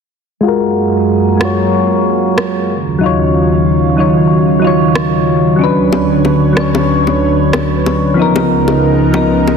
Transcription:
0.41 analog synth pad F#2 A#3 G#4, synth keys G#3 F4
0.45 synth keys F#4 A#4
1.37 synth keys G#3 F4, cross-stick
1.42 synth keys F#4 C#5
2.38 cross-stick
2.70 analog synth pad D#2 C#3 F#3 F4
2.99 synth keys F#3 D#4
3.03 synth keys F4 C#5
3.97 synth keys F#3 D#4 F4 C#5
4.59 synth keys F#3 D#4
4.64 synth keys F4 C#5
4.95 cross-stick
5.56 synth keys F#3 C#4
5.60 analog synth pad D2 D3 B4 C#5, synth keys D4 B4
5.92 high bongo
6.25 high bongo
6.53 synth keys F#3 C#4, cross-stick
6.58 synth keys D4 C#5
6.75 high bongo
7.07 high bongo
7.53 cross-stick, high bongo
7.86 high bongo
8.14 analog synth pad C#2 B3 D#4, synth keys F3 B3
8.18 analog synth pad C#3 F3 A#4, synth keys D#4 A#4
8.36 high bongo
8.68 high bongo
9.13 synth keys F3 B3 D#4 A#4, high bongo
9.48 high bongo

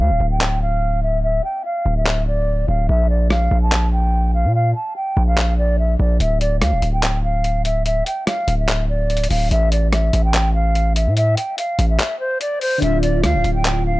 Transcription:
0.00 808-style bass D2, flute F5
0.10 808-style bass D1
0.20 808-style bass D1
0.31 flute G5
0.41 clap
0.62 flute F5
1.03 flute E5
1.23 flute E5
1.44 flute G5
1.65 flute F5
1.86 808-style bass D1
1.97 flute E5
2.06 clap
2.27 flute D5
2.68 808-style bass D1, flute F5
2.89 808-style bass A#1, flute E5
3.10 flute D5
3.30 flute F5, cross-stick
3.51 808-style bass A#1
3.62 flute A5
3.72 clap
3.93 flute G5
4.34 flute F5
4.45 808-style bass A#2
4.55 flute F5
4.75 flute A5
4.96 flute G5
5.17 808-style bass A#1
5.28 flute F5
5.37 clap
5.58 flute D5
5.79 flute E5
5.99 808-style bass A#1, flute D5
6.20 808-style bass D1, flute E5, closed hi-hat
6.41 flute D5, closed hi-hat
6.61 808-style bass D2, flute F5, cross-stick, closed hi-hat
6.72 808-style bass D1
6.82 808-style bass D1, closed hi-hat
6.93 flute G5
7.03 clap, closed hi-hat
7.24 flute F5
7.44 closed hi-hat
7.65 flute E5, closed hi-hat
7.86 flute E5, closed hi-hat
8.06 flute G5, closed hi-hat
8.27 flute F5, cross-stick, closed hi-hat
8.48 808-style bass D1, closed hi-hat
8.59 flute E5
8.68 clap, closed hi-hat
8.89 flute D5
9.10 closed hi-hat
9.17 closed hi-hat
9.24 closed hi-hat
9.30 808-style bass D1, flute F5, open hi-hat
9.51 808-style bass A1, flute E5, closed hi-hat
9.72 flute D5, closed hi-hat
9.92 flute E5, cross-stick, closed hi-hat
10.13 808-style bass A1, closed hi-hat
10.24 flute G5
10.34 clap, closed hi-hat
10.54 flute F5
10.75 closed hi-hat
10.96 flute E5, closed hi-hat
11.07 808-style bass A2
11.17 flute E5, closed hi-hat
11.37 flute G5, closed hi-hat
11.58 flute F5, closed hi-hat
11.79 808-style bass A1, closed hi-hat
11.90 flute E5
11.99 clap, closed hi-hat
12.20 flute C5
12.41 flute D5, closed hi-hat
12.61 flute C5, open hi-hat
12.78 synth keys D3 D4
12.82 808-style bass D1, synth keys F4, flute E5, closed hi-hat
13.03 flute D5, closed hi-hat
13.24 808-style bass D2, flute F5, cross-stick, closed hi-hat
13.35 808-style bass D1
13.44 808-style bass D1, closed hi-hat
13.55 flute G5
13.65 clap, closed hi-hat
13.86 flute F5

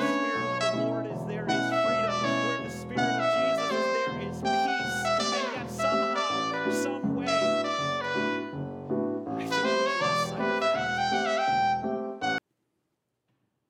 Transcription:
Already playing: grand piano A3 B3 D4
0.00 grand piano C#4, trumpet C#5
0.35 grand piano B1
0.61 trumpet E5
0.72 grand piano B2 A3 C#4 E4
1.10 grand piano E1 E2
1.47 grand piano B2 A3 C#4 E4, trumpet F#5
1.71 trumpet E5
1.84 grand piano E1
2.08 trumpet D5
2.21 grand piano B2 A3 C#4 E4, trumpet C#5
2.59 grand piano E1
2.95 grand piano B2 A3 C#4 E4, trumpet F#5
3.20 trumpet E5
3.33 grand piano A1
3.57 trumpet D5
3.69 grand piano A3 C4 G4, trumpet C5
4.07 grand piano E1 E2
4.42 grand piano A3 C4 G4, trumpet G5
4.68 trumpet F#5
4.79 grand piano E1
5.05 trumpet E5
5.18 grand piano A3 C4 G4, trumpet D5
5.55 grand piano E1
5.79 trumpet E5
5.91 grand piano A3 C4 G4
6.15 trumpet D5
6.29 grand piano A1
6.53 trumpet B4
6.65 grand piano A2 B3 D4 F#4
7.03 grand piano F#1 F#2
7.27 trumpet E5
7.41 grand piano A2 B3 D4 F#4
7.64 trumpet D5
7.78 grand piano F#1
8.01 trumpet B4
8.15 grand piano A2 B3 D4 F#4
8.53 grand piano F#1
8.89 grand piano A2 B3 D4 F#4
9.26 grand piano A1
9.51 trumpet B4
9.63 grand piano A3 C4 G4, trumpet C5
9.86 trumpet C#5
10.00 grand piano E1 E2, trumpet D5
10.25 trumpet G4
10.37 grand piano A3 C4 G4, trumpet B4
10.62 trumpet E5
10.74 grand piano E1, trumpet F#5
10.98 trumpet G5
11.11 grand piano A3 C4 G4, trumpet F#5
11.26 trumpet E5
11.38 trumpet G5
11.47 grand piano E1
11.83 grand piano A3 C4 G4
12.21 grand piano A1, trumpet F#5

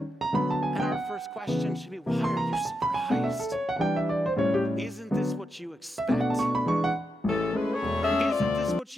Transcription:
0.21 grand piano A#5
0.33 grand piano D3 F#3 B3 B5
0.51 grand piano A5
0.63 grand piano G#5
0.79 grand piano D3 F#3 B3 G5
0.92 grand piano F#5
1.47 grand piano C#3 E3 B3
2.06 grand piano C3 E3 A#3
2.24 grand piano C6
2.37 grand piano A#5
2.53 grand piano G#5
2.65 grand piano A5
2.82 grand piano B5
2.94 grand piano G#5
3.10 grand piano B2 A3 D4 F#5
3.24 grand piano E5
3.39 grand piano A4
3.52 grand piano C#5
3.69 grand piano F#5
3.76 grand piano E3 G3 D4 F#5
3.81 grand piano G5
3.96 grand piano E5
4.09 grand piano D5
4.26 grand piano C5
4.34 grand piano A2 G3 C#4 C5
4.39 grand piano C#5
4.54 grand piano G4
5.11 grand piano D3 F#3 B3
5.98 grand piano E5
6.09 grand piano B2 A3 D4 D5
6.21 grand piano F#5
6.30 grand piano A5
6.39 grand piano C#6
6.55 grand piano B5
6.66 grand piano E3 G#3 D4 C#6
6.84 grand piano F#5
7.24 grand piano A1, saxophone section E3 G#3 C#4 A4
7.52 grand piano G#3 A3 C#4, saxophone section G#3 C#4 E4 B4
7.72 saxophone section A3 E4 G#4 C#5
7.82 grand piano E1
8.02 saxophone section C#4 G#4 A4 E5
8.10 grand piano G#3 A3 C#4
8.29 saxophone section C4 F4 A4 D5
8.40 grand piano D2
8.68 grand piano F3 C4 D4

